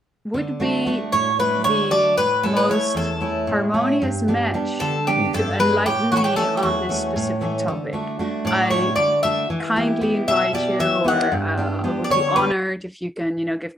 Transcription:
0.34 steel-string acoustic guitar D3
0.60 steel-string acoustic guitar A3 D4 F#4
0.86 steel-string acoustic guitar A3 D4 F#4
1.12 steel-string acoustic guitar A2, bouzouki C#5
1.39 steel-string acoustic guitar A3 D4 F#4, bouzouki B4
1.64 steel-string acoustic guitar D3, bouzouki C#5
1.90 steel-string acoustic guitar A3 D4 F#4, bouzouki D5
2.17 steel-string acoustic guitar A2, bouzouki B4
2.43 steel-string acoustic guitar A3 C#4 E4, bouzouki A4
2.57 bouzouki B4
2.69 steel-string acoustic guitar A3 C#4 E4, bouzouki C#5
2.95 steel-string acoustic guitar E2, bouzouki A4
3.20 steel-string acoustic guitar A3 C#4 E4
3.47 steel-string acoustic guitar A2
3.74 steel-string acoustic guitar A3 C#4 E4
4.02 steel-string acoustic guitar G2
4.28 steel-string acoustic guitar G3 B3 D4
4.54 steel-string acoustic guitar G3 B3 D4
4.80 steel-string acoustic guitar D3, bouzouki A4
5.07 steel-string acoustic guitar G3 B3 D4, bouzouki G4
5.34 steel-string acoustic guitar G2, bouzouki A4
5.59 steel-string acoustic guitar G3 B3 D4, bouzouki B4
5.86 steel-string acoustic guitar A2, bouzouki G4
6.11 steel-string acoustic guitar E3 A3 C#4, bouzouki F#4
6.16 bouzouki E4 F#4
6.24 bouzouki G4
6.36 steel-string acoustic guitar E3 A3 C#4, bouzouki A4
6.57 bouzouki G4
6.63 steel-string acoustic guitar E2, bouzouki F#4
6.89 steel-string acoustic guitar E3 A3 C#4
7.16 steel-string acoustic guitar A2
7.41 steel-string acoustic guitar E3 A3 C#4
7.68 steel-string acoustic guitar D3
7.93 steel-string acoustic guitar A3 D4 F#4
8.19 steel-string acoustic guitar A3 D4 F#4
8.45 steel-string acoustic guitar A2, bouzouki D5
8.70 steel-string acoustic guitar A3 D4 F#4, bouzouki C#5
8.96 steel-string acoustic guitar D3, bouzouki D5
9.23 steel-string acoustic guitar A3 D4 F#4, bouzouki E5
9.50 steel-string acoustic guitar E3
9.76 steel-string acoustic guitar B3 E4 G4
10.01 steel-string acoustic guitar B3 E4 G4
10.28 steel-string acoustic guitar B2, bouzouki E5
10.53 steel-string acoustic guitar B3 E4 G4, bouzouki D5
10.80 steel-string acoustic guitar E3, bouzouki E5
11.04 steel-string acoustic guitar B3 E4 G4, bouzouki F#5
11.32 steel-string acoustic guitar G2
11.57 steel-string acoustic guitar B3 D4 G4
11.84 steel-string acoustic guitar B3 D4 G4
12.04 bouzouki D5
12.10 steel-string acoustic guitar D3, bouzouki C#5
12.36 steel-string acoustic guitar B3 D4 G4, bouzouki B4

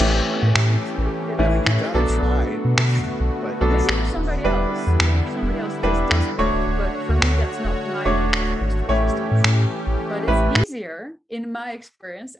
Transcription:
0.00 sub bass A1, grand piano E3 A3 C#4 G4, supersaw synth E3 A3 C#4 G4, crash
0.42 sub bass A2
0.56 sub bass A2, finger snap
0.98 sub bass A1
1.39 sub bass A1, grand piano E3 A3 C#4 E4
1.66 sub bass A2, finger snap
1.94 sub bass B1, supersaw synth D3 A3 B3 F#4, grand piano F#3 B3 D4 A4
2.09 sub bass A#1
2.22 sub bass B1
2.65 sub bass B2
2.78 sub bass B2, finger snap
3.20 sub bass B1
3.61 sub bass B1, grand piano F#3 B3 D4 A4
3.89 sub bass A1, finger snap
4.17 sub bass D#1
4.44 sub bass E1, grand piano G3 D4 E4 B4, supersaw synth G3 E4
4.87 sub bass E2
5.00 sub bass E2, finger snap
5.42 sub bass E1
5.83 sub bass E1, grand piano G3 D4 E4 B4
6.11 sub bass E2, finger snap
6.38 sub bass D1, grand piano A3 D4 F#4 C#5, supersaw synth A3 F#4 C#5
6.54 sub bass C#1
6.67 sub bass D1
7.09 sub bass D2
7.22 sub bass D2, finger snap
7.65 sub bass E1
8.05 sub bass E1, grand piano A3 D4 F#4 C#5
8.33 sub bass D1, finger snap
8.61 sub bass G#1
8.89 sub bass A1, supersaw synth E3 C#4 G4, grand piano A3 E4 G4 C#5
9.31 sub bass A2
9.44 sub bass A2, finger snap
9.87 sub bass A1
10.27 sub bass A1, grand piano A3 E4 G4 B4
10.55 sub bass A2, finger snap

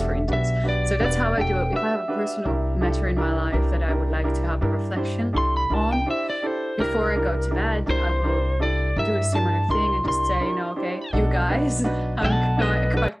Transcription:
Already playing: upright bass E1, grand piano D4 F#4 G4 A4, lead electric guitar E5
0.28 upright bass B1, grand piano D4 F#4 G4 B4
0.33 lead electric guitar E5
0.64 grand piano D4 F#4 G4 B4
0.69 lead electric guitar D5
1.00 upright bass E1, grand piano D4 F#4 G4 B4
1.05 lead electric guitar D5
1.37 upright bass E1, grand piano D4 F#4 G4 A4
1.41 lead electric guitar G5
1.72 grand piano D4 F#4 G4 B4, lead electric guitar E5
2.08 grand piano D4 F#4 G4 B4
2.45 upright bass C2, grand piano D4 E4 G4 A#4
2.80 grand piano D4 E4 G4 A4
3.16 grand piano D4 E4 G4 A#4
3.52 upright bass C2, grand piano D4 E4 G4 A#4
3.88 grand piano D4 E4 G4 A#4
4.24 grand piano D4 E4 G4 A#4
4.61 upright bass G2, grand piano D4 E4 G4 A#4
4.96 grand piano D4 E4 G4 C5
5.33 upright bass C2, grand piano D4 E4 G4 A4
5.38 lead electric guitar C6
5.57 lead electric guitar B5
5.70 upright bass C2, grand piano D4 E4 G4 A#4, lead electric guitar A5
5.92 lead electric guitar G5
6.06 grand piano D4 E4 G4 C5
6.10 lead electric guitar E5
6.30 lead electric guitar D5
6.42 grand piano D4 E4 G4 A4
6.47 lead electric guitar C5
6.79 upright bass C2, grand piano D4 E4 G4 A#4, lead electric guitar A#4
7.15 grand piano D4 E4 G4 A#4
7.50 grand piano D4 E4 G4 A#4
7.86 upright bass C2, grand piano D4 E4 G4 A#4
7.90 lead electric guitar C5
8.23 grand piano D4 E4 G4 A#4
8.60 grand piano D4 E4 G4 A4, lead electric guitar D5
8.96 upright bass G2, grand piano D4 E4 G4 A#4, lead electric guitar E5
9.32 grand piano D4 E4 G4 A#4, lead electric guitar A5
9.68 upright bass C2, grand piano D4 E4 G4 A#4, lead electric guitar C6
10.04 upright bass C2, grand piano D4 E4 G4 A#4
10.08 lead electric guitar C6
10.41 grand piano D4 E4 G4 A#4
10.76 grand piano D4 E4 G4 C5
11.13 upright bass B1, grand piano D4 D#4 F#4 A4
11.49 grand piano D4 D#4 F#4 B4
11.84 grand piano D4 D#4 F#4 B4
12.20 upright bass B1, grand piano D4 D#4 F#4 A4
12.25 lead electric guitar F#5 A5
12.57 grand piano D4 D#4 F#4 A4, lead electric guitar B4
12.62 lead electric guitar D#5
12.93 grand piano D4 D#4 F#4 A4
12.97 lead electric guitar B4

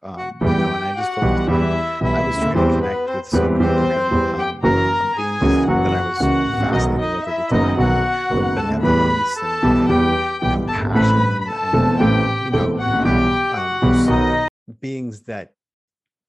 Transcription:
0.17 bandoneon F#4 F#5
0.41 double bass E2, grand piano E2 E3 G3 B3 G4, bandoneon G4, violin G5
0.47 bandoneon G5
0.98 bandoneon F#4 F#5, violin F#5
1.22 double bass B1, grand piano B1 B2 E3 G3 B3 G4
1.48 double bass E2, grand piano E2 E3 G3 B3 G4, bandoneon E4, violin E5
1.53 bandoneon E5
2.01 double bass B1, grand piano B1 B2 E3 G3 B3 G4, bandoneon E4, violin E5
2.05 bandoneon E5
2.27 double bass D2
2.34 grand piano C#2
2.41 grand piano D2
2.48 grand piano D#2
2.54 double bass E2, grand piano E2 E3 G3 C4 G4, bandoneon C4 C5, violin C5
2.81 bandoneon B3 B4, violin B4
3.07 bandoneon C4 C5, violin C5
3.32 double bass E2, grand piano E2 E3 G3 C4 G4, bandoneon B3 B4, violin B4
3.58 double bass E2, grand piano E2 E3 G3 C4 G4, bandoneon C4 C5, violin C5
4.11 double bass E2, grand piano E2 E3 G3 C4 G4
4.38 bandoneon G4 G5, violin G5
4.63 double bass F#1, grand piano F#2 E3 F#3 A#3 C#4 F#4, bandoneon A#4 A#5, violin A#5
5.15 bandoneon G#4 G#5, violin G#5
5.41 double bass C#2, grand piano C#2 C#3 E3 A#3 C#4 F#4
5.66 double bass F#1, grand piano F#2 E3 F#3 A#3 C#4 F#4, bandoneon F#4 F#5, violin F#5
6.19 double bass C#2, grand piano C#2 C#3 E3 A#3 C#4 F#4, bandoneon F#4 F#5, violin F#5
6.46 double bass A1
6.53 grand piano G#1
6.60 grand piano A1
6.66 grand piano A#1
6.72 grand piano B1 B2 D#3 F#3 B3 F#4, double bass B1, bandoneon D#4 D#5, violin D#5
6.98 bandoneon D#4 D#5, violin D#5
7.24 bandoneon E4 E5, violin E5
7.51 double bass F#1, grand piano F#1 F#2 D#3 F#3 B3 F#4, bandoneon D#4 D#5, violin D#5
7.77 double bass B1, grand piano B1 B2 D#3 F#3 B3 F#4, bandoneon F#4 F#5, violin F#5
8.31 double bass F#1, grand piano F#1 F#2 D#3 F#3 B3 F#4
8.57 double bass D2, bandoneon A4 A5, violin A5
8.64 grand piano C#2
8.71 grand piano D2
8.77 grand piano D#2
8.83 double bass E2, grand piano E2 E3 G3 B3 G4, bandoneon B4 B5, violin B5
9.36 bandoneon A4 A5, violin A5
9.63 grand piano B1 B2 E3 G3 B3 G4, double bass B1
9.89 grand piano E2 E3 G3 B3 G4, double bass E2, bandoneon G4 G5, violin G5
10.41 grand piano B1 B2 E3 G3 B3 G4, double bass B1, bandoneon G4 G5, violin G5
10.67 double bass G1, bandoneon A4 A5, violin A5
10.75 grand piano F#1
10.82 grand piano G1
10.89 grand piano G#1
10.94 double bass A1, grand piano A1 A2 E3 A3 C4 A4, bandoneon B4 B5, violin B5
11.40 violin B5, bandoneon B5
11.47 bandoneon A4 A5, violin A5
11.73 grand piano E1 E2 E3 A3 C4 A4, double bass E1
12.00 grand piano A1 A2 E3 A3 C4 A4, double bass A1, bandoneon G4 G5, violin G5
12.52 double bass E1, grand piano E1 E2 E3 A3 C4 A4, bandoneon G4 G5, violin G5
12.78 double bass A1, bandoneon F#4 F#5, violin F#5
12.85 grand piano G#1
12.93 grand piano A1
12.99 grand piano A#1
13.04 double bass B1, grand piano B1 B2 E3 G3 B3 G4, bandoneon G4 G5, violin G5
13.55 bandoneon F#4 F#5, violin F#5
13.82 grand piano B1 B2 E3 G3 B3 G4, double bass B1
14.08 grand piano B1 B2 D#3 F#3 B3 F#4, double bass B1, bandoneon D#4 D#5, violin D#5

